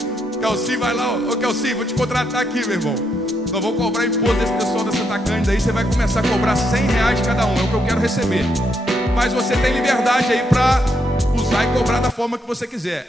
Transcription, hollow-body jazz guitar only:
0.00 4.22 A3 medium
0.00 4.23 B3 medium
0.00 4.24 D4 medium
0.00 4.25 F#4 medium
4.26 6.21 G3 medium
4.26 6.22 B3 medium
4.26 6.22 D4 medium
4.30 6.23 F#4 medium
6.24 6.87 G3 medium
6.24 6.87 B3 medium
6.24 6.88 D4 medium
6.24 6.88 F#4 medium
6.89 8.84 G3 medium
6.89 8.85 B3 medium
6.89 8.86 D4 medium
6.93 8.86 F#4 medium
8.88 9.51 G3 medium
8.88 9.51 B3 medium
8.88 9.51 D4 medium
8.88 9.52 F#4 medium
9.53 11.48 A3 medium
9.53 11.49 B3 medium
9.53 11.49 D4 medium
9.57 11.50 F#4 medium
11.51 12.10 A3 medium
11.51 12.10 B3 medium
11.51 12.10 D4 medium
11.51 12.10 F#4 medium

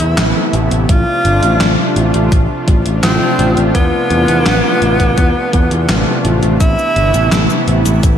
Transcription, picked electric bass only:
0.00 0.14 E2 medium
0.18 0.32 A1 loud
0.53 0.68 A1 loud
0.71 0.86 A1 medium
0.89 1.04 A1 loud
1.25 1.39 G1 medium
1.43 1.57 A1 medium
1.61 1.75 A1 loud
1.96 2.11 A1 medium
2.14 2.29 A1 medium
2.32 2.46 A1 loud
2.68 2.82 A1 loud
2.85 3.00 A1 medium
3.03 3.18 A1 loud
3.39 3.54 A1 loud
3.57 3.71 A1 medium
3.75 3.89 E2 loud
4.11 4.25 E2 medium
4.28 4.43 E2 medium
4.46 4.61 A1 loud
4.82 4.96 A1 medium
5.00 5.14 A1 medium
5.18 5.32 E2 loud
5.53 5.68 E2 loud
5.71 5.86 E2 medium
5.89 6.04 A1 loud
6.25 6.39 A1 loud
6.43 6.57 A1 medium
6.96 7.11 G1 medium
7.14 7.29 A1 medium
7.32 7.46 A1 loud
7.68 7.82 A1 loud
7.86 8.00 A1 medium
8.03 8.18 A1 loud

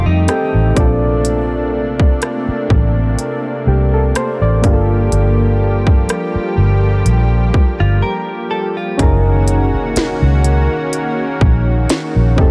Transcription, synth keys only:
0.00 0.23 C4 medium
0.00 0.24 D#4 medium
0.00 0.25 G4 medium
0.00 0.26 A4 medium
0.28 0.74 C4 medium
0.28 0.77 D#4 medium
0.28 0.77 G4 medium
0.28 0.78 A4 medium
0.28 0.74 G5 medium
0.75 4.59 C4 medium
0.75 4.60 D4 medium
0.75 4.61 F4 medium
0.75 1.22 D5 medium
0.80 3.16 A4 medium
3.68 3.92 G4 medium
3.94 4.15 A4 medium
4.16 4.40 C5 medium
4.42 4.88 D5 medium
4.62 8.46 A#3 medium
4.62 8.47 D4 medium
4.62 8.47 F4 medium
4.67 4.72 G4 medium
4.73 8.52 A4 medium
8.98 12.33 C#4 medium
8.98 12.34 D#4 medium
8.98 12.35 G#4 medium
9.02 12.36 A#4 medium
12.36 12.50 C4 medium
12.36 12.50 D#4 medium
12.36 12.50 G4 medium
12.41 12.50 A4 medium

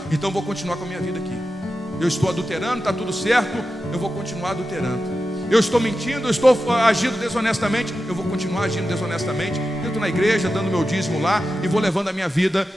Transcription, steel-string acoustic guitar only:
0.00 0.67 F#4 medium
0.05 1.92 D3 medium
0.37 1.31 D4 soft
0.69 2.56 F#4 soft
0.99 2.87 F#3 medium
1.31 2.25 D4 soft
1.62 3.52 A3 medium
1.93 3.83 D3 medium
2.25 3.20 D4 soft
2.57 4.47 F#4 soft
2.88 4.79 F#3 medium
3.21 4.15 D4 soft
3.52 5.42 A3 soft
3.83 5.72 D3 medium
4.15 5.11 D4 soft
4.47 6.36 F#4 medium
4.79 6.67 F#3 medium
5.11 6.05 D4 soft
5.43 7.29 A3 soft
5.73 7.59 D3 medium
6.06 6.98 D4 soft
6.37 9.19 F#4 soft
6.68 7.59 F#3 soft
7.00 7.59 D4 soft
7.31 7.93 A3 soft
7.61 9.50 D3 medium
7.94 9.82 A3 soft
8.24 10.13 F#3 medium
8.57 9.47 A2 medium
8.89 10.76 D4 medium
9.20 11.08 F#4 medium
9.50 11.38 D3 medium
9.82 11.71 A3 medium
10.13 11.89 F#3 medium
10.45 11.35 A2 medium
10.77 11.89 D4 soft
11.09 11.89 F#4 medium
11.39 11.89 D3 medium
11.71 11.89 A3 soft

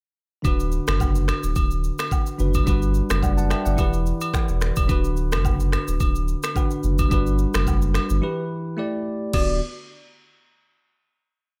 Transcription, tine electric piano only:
0.42 2.34 D3 medium
0.42 2.35 D4 medium
0.42 2.36 F#4 medium
0.47 2.36 B4 medium
2.38 2.66 D3 medium
2.38 2.65 D4 soft
2.38 2.67 F#4 soft
2.38 2.67 B4 medium
2.64 3.74 G3 medium
2.64 3.75 D4 medium
2.64 3.76 F#4 medium
2.69 3.77 B4 medium
3.22 3.37 D5 medium
3.22 3.37 F#5 medium
3.37 3.50 F#5 medium
3.37 3.49 A5 medium
3.50 3.65 E5 medium
3.50 3.65 G5 medium
3.65 3.92 D5 medium
3.65 3.92 F#5 medium
3.75 4.85 E3 medium
3.75 4.86 E4 medium
3.75 4.87 G4 medium
3.80 4.88 B4 medium
4.86 6.51 D3 medium
4.86 6.52 D4 medium
4.86 6.53 F#4 medium
4.91 6.53 B4 medium
6.54 7.11 D3 medium
6.54 7.09 D4 medium
6.54 7.11 F#4 medium
6.54 7.12 B4 medium
7.09 8.19 G3 medium
7.09 8.20 D4 medium
7.09 8.20 F#4 medium
7.13 8.21 B4 medium
8.21 8.77 E3 medium
8.21 8.76 E4 medium
8.21 8.77 G4 medium
8.21 8.78 B4 medium
8.77 9.33 A3 medium
8.77 9.33 E4 medium
8.77 9.34 G4 medium
8.77 9.32 D5 medium
9.34 9.59 D3 medium
9.34 9.59 B3 medium
9.34 9.59 F#4 medium
9.34 9.59 D5 medium

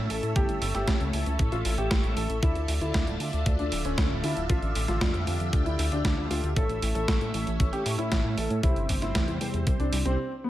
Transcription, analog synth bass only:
0.10 0.21 A1 medium
0.23 0.34 A2 medium
0.36 0.47 G1 loud
0.49 0.60 G1 medium
0.62 0.73 G1 loud
0.75 0.86 G1 medium
0.88 0.99 C#2 loud
1.01 1.12 C#2 medium
1.13 1.25 C#2 loud
1.26 1.37 C#2 medium
1.39 1.50 A1 loud
1.52 1.63 A1 medium
1.65 1.76 A1 loud
1.78 1.89 A1 medium
1.91 2.02 A1 loud
2.04 2.15 A1 medium
2.17 2.28 A1 medium
2.30 2.41 A1 medium
2.43 2.54 D2 loud
2.55 2.67 D2 medium
2.68 2.80 D2 loud
2.81 2.93 D2 medium
2.94 3.06 D2 loud
3.07 3.18 D1 medium
3.20 3.31 D2 loud
3.33 3.44 D2 medium
3.46 3.57 D2 loud
3.59 3.70 D2 medium
3.72 3.83 D1 medium
3.85 3.96 D1 medium
3.98 4.09 D2 loud
4.11 4.22 D1 medium
4.24 4.35 D2 medium
4.37 4.48 D1 medium
4.50 4.61 A1 loud
4.63 4.74 A1 medium
4.75 4.87 A1 loud
4.88 5.00 A1 medium
5.01 5.12 F2 loud
5.14 5.25 F2 medium
5.27 5.38 F2 medium
5.40 5.51 F2 medium
5.53 5.64 D2 loud
5.66 5.77 D2 medium
5.79 5.90 D2 medium
5.92 6.03 D2 medium
6.05 6.16 D2 loud
6.18 6.29 D2 medium
6.31 6.42 D2 medium
6.44 6.55 D2 medium
6.56 6.68 A1 loud
6.69 6.81 A1 medium
6.82 6.93 A1 loud
6.95 7.07 A1 medium
7.08 7.19 A1 loud
7.21 7.32 A2 medium
7.34 7.45 A1 medium
7.47 7.58 A1 medium
7.60 7.71 A1 loud
7.73 7.84 A1 medium
7.86 7.97 A2 medium
7.99 8.10 A2 medium
8.12 8.23 A1 loud
8.24 8.36 A2 medium
8.37 8.49 A1 medium
8.50 8.62 A2 medium
8.63 8.75 C2 loud
8.76 8.87 G1 medium
8.89 9.00 G1 medium
9.02 9.13 G1 medium
9.15 9.26 E2 loud
9.28 9.39 E2 medium
9.41 9.52 E2 medium
9.54 9.65 E2 medium
9.67 9.78 C2 loud
9.80 9.91 C2 medium
9.93 10.04 C2 medium
10.06 10.17 C2 medium

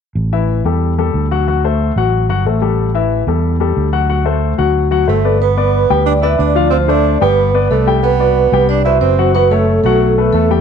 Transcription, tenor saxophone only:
5.07 5.38 A3 medium
5.41 6.02 B3 medium
6.06 6.13 D4 medium
6.21 6.37 E4 medium
6.37 6.69 D4 medium
6.70 6.78 C4 medium
6.87 7.18 D4 medium
7.21 7.67 B3 medium
7.70 8.01 A3 medium
8.02 8.64 B3 medium
8.69 8.84 D4 medium
8.84 8.99 E4 medium
9.00 9.31 C4 medium
9.33 9.49 B3 medium
9.49 9.81 A3 medium
9.82 10.29 A3 medium
10.33 10.61 A3 medium

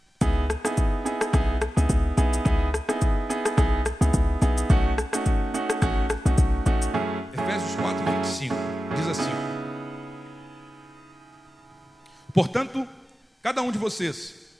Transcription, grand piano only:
0.21 0.43 B3 medium
0.21 0.43 D#4 medium
0.21 0.43 E4 medium
0.21 0.43 G#4 loud
0.64 1.02 B3 medium
0.64 1.03 D#4 medium
0.64 1.03 E4 medium
0.64 1.03 G#4 medium
1.05 1.31 B3 medium
1.05 1.31 D#4 medium
1.05 1.31 E4 medium
1.05 1.32 G#4 medium
1.33 1.55 B3 medium
1.33 1.55 D#4 medium
1.33 1.55 E4 medium
1.33 1.55 G#4 loud
1.76 2.14 B3 medium
1.76 2.15 D#4 medium
1.76 2.15 E4 medium
1.76 2.15 G#4 medium
2.17 2.43 B3 medium
2.17 2.44 D#4 medium
2.17 2.44 E4 medium
2.17 2.44 G#4 medium
2.45 2.67 B3 medium
2.45 2.67 D#4 medium
2.45 2.67 E4 medium
2.45 2.67 G#4 loud
2.89 3.27 B3 medium
2.89 3.27 D#4 medium
2.89 3.27 E4 medium
2.89 3.27 G#4 medium
3.29 3.56 B3 medium
3.29 3.56 D#4 medium
3.29 3.56 E4 medium
3.29 3.56 G#4 medium
3.57 3.79 B3 medium
3.57 3.80 D#4 medium
3.57 3.80 E4 medium
3.57 3.80 G#4 medium
4.01 4.39 B3 medium
4.01 4.39 D#4 medium
4.01 4.39 E4 medium
4.01 4.39 G#4 medium
4.42 4.68 B3 medium
4.42 4.68 D#4 medium
4.42 4.68 E4 medium
4.42 4.68 G#4 medium
4.70 4.92 A3 medium
4.70 4.92 C#4 medium
4.70 4.92 D#4 medium
4.70 4.92 F#4 loud
5.13 5.51 A3 medium
5.13 5.51 C#4 medium
5.13 5.51 D#4 medium
5.13 5.51 F#4 medium
5.54 5.80 A3 medium
5.54 5.80 C#4 medium
5.54 5.80 D#4 medium
5.54 5.80 F#4 medium
5.82 6.04 A3 medium
5.82 6.04 C#4 medium
5.82 6.04 D#4 medium
5.82 6.04 F#4 loud
6.25 6.63 A3 medium
6.25 6.63 C#4 medium
6.25 6.63 D#4 medium
6.25 6.63 F#4 medium
6.66 6.92 A3 medium
6.66 6.92 C#4 medium
6.66 6.92 D#4 medium
6.66 6.93 F#4 medium
6.94 7.16 F#2 medium
6.94 7.16 A3 medium
6.94 7.16 C#4 medium
6.94 7.16 E4 medium
6.94 7.16 G#4 medium
7.38 7.75 F#2 medium
7.38 7.75 A3 medium
7.38 7.75 C#4 medium
7.38 7.76 E4 medium
7.38 7.76 G#4 medium
7.78 8.04 F#2 medium
7.78 8.04 A3 medium
7.78 8.05 C#4 medium
7.78 8.05 E4 medium
7.78 8.05 G#4 medium
8.06 8.28 F#2 medium
8.06 8.28 A3 medium
8.06 8.28 C#4 medium
8.06 8.28 E4 medium
8.06 8.28 G#4 loud
8.50 8.88 F#2 medium
8.50 8.88 A3 medium
8.50 8.88 C#4 medium
8.50 8.88 E4 medium
8.50 8.88 G#4 medium
8.91 9.17 F#2 medium
8.91 9.17 A3 medium
8.91 9.17 C#4 medium
8.91 9.17 E4 medium
8.91 9.17 G#4 medium
9.18 12.34 C#3 medium
9.18 12.34 B3 medium
9.18 12.34 D#4 medium
9.18 12.35 E4 medium
9.18 12.35 G#4 medium

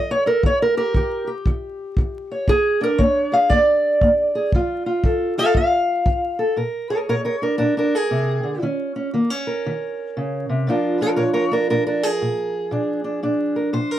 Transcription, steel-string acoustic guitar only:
0.00 0.40 F3 medium
0.00 0.25 A4 soft
0.11 0.27 C#5 medium
0.26 0.42 A4 soft
0.26 0.44 A#4 medium
0.43 0.91 D#3 medium
0.43 0.62 C#5 loud
0.62 0.76 A#4 medium
0.77 0.95 G4 medium
0.77 1.29 A#4 loud
0.96 1.43 D#3 medium
0.96 1.26 G4 medium
1.27 2.46 G4 soft
1.47 1.94 D#3 medium
1.98 2.45 D#3 medium
2.32 2.47 C#5 soft
2.48 2.95 A#3 medium
2.48 2.83 G#4 loud
2.81 4.51 D4 medium
2.81 3.00 A#4 medium
2.98 3.47 A#3 medium
2.98 3.33 C#5 medium
3.32 4.34 G#4 soft
3.32 3.50 F5 loud
3.49 3.98 A#3 medium
3.49 5.03 D5 loud
4.03 4.49 A#3 medium
4.35 4.51 G#4 medium
4.55 5.01 F3 medium
4.55 4.85 F4 medium
4.86 5.37 F4 medium
5.04 5.51 F3 medium
5.04 5.37 A4 soft
5.38 6.56 F4 soft
5.38 5.55 A4 medium
5.38 5.55 F5 loud
5.56 6.03 F3 medium
5.56 6.57 F5 loud
6.06 6.53 F3 medium
6.39 6.55 A4 soft
6.56 7.04 A#2 medium
6.56 6.90 A#4 soft
6.90 7.43 G#4 soft
6.90 6.98 A#4 medium
6.90 7.08 C#5 medium
7.09 7.56 A#2 medium
7.09 7.14 A#4 medium
7.09 7.24 C#5 medium
7.25 7.35 A#4 medium
7.25 7.42 C#5 medium
7.42 7.57 D4 soft
7.42 7.57 A#4 medium
7.58 8.07 A#2 medium
7.58 7.76 D4 medium
7.58 7.76 A#4 medium
7.77 7.95 D4 medium
7.77 8.46 A#4 medium
7.95 8.63 G#4 medium
8.11 8.43 C3 medium
8.43 8.62 D3 medium
8.62 9.10 D#3 medium
8.62 8.94 C#4 medium
8.96 9.13 C#4 soft
9.14 9.61 D#3 medium
9.14 9.30 A#3 soft
9.30 10.67 C#4 soft
9.47 10.70 A#4 soft
9.66 10.13 D#3 medium
10.17 10.48 C#3 medium
10.49 10.68 C3 medium
10.67 11.14 A#2 medium
10.67 13.98 F3 soft
10.67 11.52 D4 medium
10.67 11.01 F4 medium
10.67 11.02 A#4 medium
11.01 11.51 F4 medium
11.01 11.09 A#4 medium
11.01 11.16 C#5 medium
11.16 11.66 A#2 medium
11.16 11.22 A#4 medium
11.16 11.33 C#5 medium
11.33 11.44 A#4 medium
11.33 11.52 C#5 medium
11.52 11.69 D4 medium
11.52 11.69 A#4 medium
11.70 12.17 A#2 medium
11.70 11.85 D4 medium
11.70 11.85 A#4 medium
11.87 12.03 D4 medium
11.87 12.54 A#4 medium
12.03 13.57 G#4 loud
12.22 12.68 A#2 medium
12.71 13.18 A#2 medium
12.71 13.03 D4 soft
13.04 13.22 D4 soft
13.23 13.70 A#2 medium
13.23 13.98 D4 soft
13.56 13.73 A#4 soft
13.73 13.98 A#2 medium
13.73 13.91 C5 medium
13.91 13.98 A#4 medium

